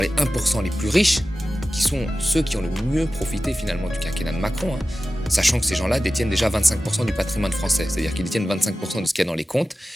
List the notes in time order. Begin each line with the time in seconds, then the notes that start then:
Already playing: G#1 G#3 C#5 D#5
0.03 C4 G#4 F#5, closed hi-hat
0.25 C5
0.39 cross-stick
0.49 C2, closed hi-hat
0.72 open hi-hat
0.94 clap, closed hi-hat
1.17 G#1, kick
1.40 closed hi-hat
1.62 G#1, kick, closed hi-hat
1.85 E1 C#4 E5, kick, closed hi-hat
2.08 E1 E5
2.31 closed hi-hat
2.76 clap, closed hi-hat
3.22 E1, closed hi-hat
3.44 D#1 D#5, kick, closed hi-hat
3.52 closed hi-hat
3.59 closed hi-hat
3.67 C#3 F#4 D#5, closed hi-hat
3.90 C#5
4.13 closed hi-hat
4.58 clap, closed hi-hat
4.81 D#1, kick
5.03 closed hi-hat
5.26 A#1, kick, closed hi-hat
5.34 closed hi-hat
5.41 closed hi-hat
5.48 C#2 G#3 B3 E4 C#5, kick, closed hi-hat
5.72 C#2 D#5
5.95 closed hi-hat
6.40 clap, closed hi-hat
6.85 G#2, closed hi-hat
7.08 G#1 C#5, kick, closed hi-hat
7.16 closed hi-hat
7.23 closed hi-hat
7.31 G#3 F#4 C5, closed hi-hat
7.53 C5
7.66 cross-stick
7.76 closed hi-hat
7.99 C2, open hi-hat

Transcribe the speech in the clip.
les 1% les plus riches, qui sont ceux qui ont le mieux profité finalement du quinquennat de Macron, hein, sachant que ces gens-là détiennent déjà 25% du patrimoine français, c'est-à-dire qu'ils détiennent 25% de ce qu'il y a dans les comptes